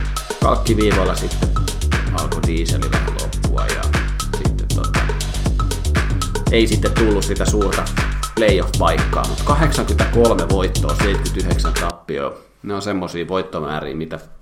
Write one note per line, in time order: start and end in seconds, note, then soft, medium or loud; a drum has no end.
0.05 snare soft
0.05 closed hi-hat soft
0.16 open hi-hat medium
0.16 open hi-hat loud
0.16 high woodblock medium
0.16 shaker medium
0.30 cross-stick medium
0.30 snare soft
0.30 closed hi-hat medium
0.30 shaker soft
0.42 0.62 G1 loud
0.42 kick loud
0.42 closed hi-hat medium
0.42 shaker medium
0.42 shaker soft
0.55 closed hi-hat soft
0.66 1.27 G1 medium
0.66 mid tom medium
0.66 open hi-hat loud
0.66 shaker medium
0.81 closed hi-hat medium
0.81 high woodblock medium
0.81 shaker soft
0.92 kick loud
0.92 snare loud
0.92 clap loud
0.92 closed hi-hat medium
0.92 shaker medium
0.92 shaker soft
1.05 cross-stick medium
1.05 snare soft
1.05 closed hi-hat soft
1.17 open hi-hat loud
1.17 open hi-hat medium
1.17 shaker medium
1.31 1.64 G1 medium
1.31 snare medium
1.31 closed hi-hat medium
1.31 shaker soft
1.42 kick loud
1.42 closed hi-hat medium
1.42 shaker medium
1.42 shaker soft
1.56 closed hi-hat soft
1.56 mid tom medium
1.56 high woodblock medium
1.68 1.79 F1 medium
1.68 cross-stick soft
1.68 snare soft
1.68 open hi-hat loud
1.68 shaker medium
1.81 1.91 D2 medium
1.81 closed hi-hat medium
1.81 closed hi-hat soft
1.81 shaker soft
1.93 kick loud
1.93 snare loud
1.93 clap loud
1.93 closed hi-hat medium
1.93 shaker medium
1.93 shaker soft
2.07 closed hi-hat soft
2.07 mid tom medium
2.18 2.39 D1 loud
2.18 open hi-hat loud
2.18 high woodblock medium
2.18 shaker medium
2.32 cross-stick medium
2.32 closed hi-hat medium
2.32 shaker soft
2.43 2.64 G1 loud
2.43 kick loud
2.43 closed hi-hat medium
2.43 shaker soft
2.43 shaker medium
2.57 closed hi-hat soft
2.69 3.29 G1 medium
2.69 mid tom loud
2.69 open hi-hat loud
2.69 shaker medium
2.82 snare soft
2.82 closed hi-hat medium
2.82 high woodblock medium
2.82 shaker soft
2.94 kick loud
2.94 snare loud
2.94 clap loud
2.94 closed hi-hat medium
2.94 shaker medium
2.94 shaker soft
3.07 cross-stick medium
3.07 closed hi-hat soft
3.19 open hi-hat loud
3.19 shaker medium
3.33 3.66 G1 medium
3.33 closed hi-hat medium
3.33 shaker soft
3.43 kick loud
3.43 closed hi-hat medium
3.43 shaker medium
3.43 shaker soft
3.58 snare medium
3.58 closed hi-hat soft
3.58 high woodblock medium
3.69 3.81 F1 medium
3.69 cross-stick soft
3.69 clap medium
3.69 open hi-hat loud
3.69 shaker medium
3.83 3.92 D2 medium
3.83 closed hi-hat soft
3.83 open hi-hat medium
3.83 shaker soft
3.95 kick loud
3.95 snare loud
3.95 clap loud
3.95 closed hi-hat medium
3.95 shaker soft
3.95 shaker medium
4.08 closed hi-hat soft
4.20 4.41 D1 medium
4.20 open hi-hat loud
4.20 high woodblock medium
4.20 shaker medium
4.33 cross-stick medium
4.33 snare soft
4.33 closed hi-hat medium
4.33 shaker soft
4.45 4.66 G1 loud
4.45 kick loud
4.45 closed hi-hat soft
4.45 shaker medium
4.45 shaker soft
4.59 closed hi-hat soft
4.70 5.30 G1 medium
4.70 mid tom loud
4.70 open hi-hat loud
4.70 shaker medium
4.84 closed hi-hat medium
4.84 high woodblock medium
4.84 shaker soft
4.95 kick loud
4.95 snare loud
4.95 clap loud
4.95 closed hi-hat medium
4.95 shaker medium
4.95 shaker soft
5.08 cross-stick medium
5.08 snare soft
5.08 closed hi-hat soft
5.20 open hi-hat medium
5.20 open hi-hat loud
5.20 shaker medium
5.34 5.68 G1 medium
5.34 snare medium
5.34 closed hi-hat medium
5.34 shaker soft
5.45 kick loud
5.45 closed hi-hat medium
5.45 shaker medium
5.45 shaker soft
5.60 closed hi-hat soft
5.60 mid tom medium
5.60 high woodblock medium
5.71 5.82 F1 loud
5.71 cross-stick soft
5.71 snare soft
5.71 open hi-hat loud
5.71 shaker medium
5.85 5.94 D2 medium
5.85 closed hi-hat soft
5.85 closed hi-hat medium
5.85 shaker soft
5.96 kick loud
5.96 snare loud
5.96 clap loud
5.96 closed hi-hat medium
5.96 shaker soft
5.96 shaker medium
6.10 closed hi-hat soft
6.10 mid tom loud
6.21 6.42 D1 medium
6.21 open hi-hat loud
6.21 high woodblock medium
6.21 shaker medium
6.35 cross-stick medium
6.35 closed hi-hat medium
6.35 shaker soft
6.47 6.67 G1 loud
6.47 kick loud
6.47 closed hi-hat soft
6.47 shaker medium
6.47 shaker soft
6.61 closed hi-hat soft
6.71 7.32 G1 medium
6.71 mid tom loud
6.71 open hi-hat loud
6.71 shaker medium
6.86 snare soft
6.86 closed hi-hat soft
6.86 high woodblock medium
6.86 shaker soft
6.97 kick loud
6.97 snare loud
6.97 clap loud
6.97 closed hi-hat medium
6.97 shaker medium
6.97 shaker soft
7.11 cross-stick medium
7.11 closed hi-hat soft
7.22 open hi-hat loud
7.22 shaker medium
7.36 7.47 G1 medium
7.36 closed hi-hat soft
7.36 shaker soft
7.48 8.07 D1 loud
7.48 kick loud
7.48 closed hi-hat soft
7.48 shaker medium
7.48 shaker soft
7.61 snare soft
7.61 closed hi-hat soft
7.61 high woodblock medium
7.73 cross-stick soft
7.73 clap medium
7.73 open hi-hat loud
7.73 shaker medium
7.86 closed hi-hat soft
7.86 open hi-hat medium
7.86 shaker soft
7.98 kick loud
7.98 snare loud
7.98 clap loud
7.98 closed hi-hat soft
7.98 shaker medium
7.98 shaker soft
8.12 closed hi-hat soft
8.23 open hi-hat loud
8.23 high woodblock medium
8.23 shaker medium
8.37 cross-stick medium
8.37 snare soft
8.37 closed hi-hat soft
8.37 shaker soft
8.48 8.69 G1 loud
8.48 kick loud
8.48 closed hi-hat medium
8.48 shaker medium
8.48 shaker soft
8.62 closed hi-hat soft
8.74 9.34 G1 medium
8.74 mid tom medium
8.74 open hi-hat loud
8.74 shaker medium
8.88 closed hi-hat soft
8.88 high woodblock medium
8.88 shaker soft
8.99 kick loud
8.99 snare loud
8.99 clap loud
8.99 closed hi-hat medium
8.99 shaker medium
8.99 shaker soft
9.13 cross-stick medium
9.13 snare soft
9.13 closed hi-hat soft
9.24 open hi-hat loud
9.24 open hi-hat medium
9.24 shaker medium
9.38 9.71 G1 medium
9.38 snare medium
9.38 closed hi-hat soft
9.38 shaker soft
9.49 kick loud
9.49 closed hi-hat soft
9.49 shaker medium
9.49 shaker soft
9.63 closed hi-hat soft
9.63 mid tom medium
9.63 high woodblock medium
9.74 9.86 F1 loud
9.74 cross-stick soft
9.74 snare soft
9.74 open hi-hat loud
9.74 shaker medium
9.88 9.97 D2 medium
9.88 closed hi-hat soft
9.88 shaker soft
9.99 kick loud
9.99 snare loud
9.99 clap loud
9.99 closed hi-hat soft
9.99 shaker medium
9.99 shaker soft
10.13 closed hi-hat soft
10.13 mid tom medium
10.25 10.46 D1 medium
10.25 open hi-hat loud
10.25 high woodblock medium
10.25 shaker medium
10.39 cross-stick medium
10.39 closed hi-hat medium
10.39 shaker soft
10.50 10.71 G1 loud
10.50 kick loud
10.50 closed hi-hat medium
10.50 shaker medium
10.50 shaker soft
10.64 closed hi-hat soft
10.75 11.35 G1 medium
10.75 mid tom medium
10.75 open hi-hat loud
10.75 shaker medium
10.89 snare soft
10.89 closed hi-hat medium
10.89 high woodblock medium
10.89 shaker soft
11.00 kick loud
11.00 snare loud
11.00 clap loud
11.00 closed hi-hat medium
11.00 shaker medium
11.00 shaker soft
11.14 cross-stick medium
11.14 closed hi-hat soft
11.25 open hi-hat loud
11.25 shaker medium
11.39 11.73 G1 medium
11.39 closed hi-hat soft
11.39 shaker soft
11.51 kick loud
11.51 closed hi-hat medium
11.51 shaker medium
11.51 shaker soft
11.65 snare soft
11.65 closed hi-hat soft
11.65 high woodblock medium
11.76 11.87 F1 loud
11.76 cross-stick soft
11.76 clap medium
11.76 open hi-hat loud
11.76 shaker medium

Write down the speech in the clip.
kalkkiviivoilla sitten alkoi diiseli vähän loppua ja sitten tota, ei sitten tullut sitä suurta playoff-paikkaa, mutta 83 voittoa, 79 tappioa, ne on semmoisia voittomääriä, mitä